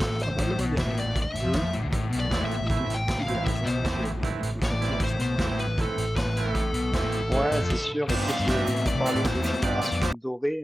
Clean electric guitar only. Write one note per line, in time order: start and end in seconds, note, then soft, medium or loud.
2.31 2.56 E3 medium
2.31 2.57 A3 medium
2.31 2.57 C4 medium
2.31 2.57 E4 medium
2.69 2.95 E3 medium
2.69 2.95 A3 medium
2.69 2.95 C4 medium
2.69 2.96 E4 medium
3.28 3.53 E3 medium
3.28 3.53 A3 medium
3.28 3.53 C4 medium
3.28 3.53 E4 medium
3.85 4.10 E3 medium
3.85 4.11 A3 medium
3.85 4.10 C4 medium
3.85 4.10 E4 medium
4.23 4.48 E3 medium
4.23 4.49 A3 medium
4.23 4.49 C4 medium
4.23 4.49 E4 medium
4.81 5.07 E3 medium
4.81 5.07 A3 medium
4.81 5.07 C4 medium
4.81 5.07 E4 medium
5.40 5.65 E3 medium
5.40 5.65 A3 medium
5.40 5.66 C4 medium
5.40 5.66 E4 medium
5.78 6.03 E3 medium
5.78 6.04 A3 medium
5.78 6.04 C4 medium
5.78 6.04 E4 medium
6.37 6.63 E3 medium
6.37 6.63 A3 medium
6.37 6.62 C4 medium
6.37 6.62 E4 medium
6.95 7.20 E3 medium
6.95 7.20 A3 medium
6.95 7.20 C4 medium
6.95 7.20 E4 medium
7.34 7.58 E3 medium
7.34 7.58 A3 medium
7.34 7.59 C4 medium
7.34 7.59 E4 medium
8.10 8.35 F3 medium
8.10 8.35 C4 medium
8.10 8.35 D4 medium
8.10 8.36 G4 loud
8.49 8.68 F3 medium
8.49 8.68 C4 medium
8.49 8.68 D4 medium
8.49 8.68 G4 medium
9.05 9.32 E3 medium
9.05 9.31 C4 loud
9.05 9.31 E4 loud
9.05 9.31 A4 loud
9.63 9.88 F3 medium
9.63 9.89 C4 medium
9.63 9.89 D4 loud
9.63 9.89 G4 loud
10.01 10.13 F3 medium
10.01 10.13 C4 medium
10.01 10.13 D4 medium
10.01 10.13 G4 medium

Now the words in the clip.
probablement derrière eux, euh, avec des Lukaku, des Hazard, des, des, Courtois qui sont moins dominants. Ouais, c'est sûr. Écoute, on parlait de génération dorée.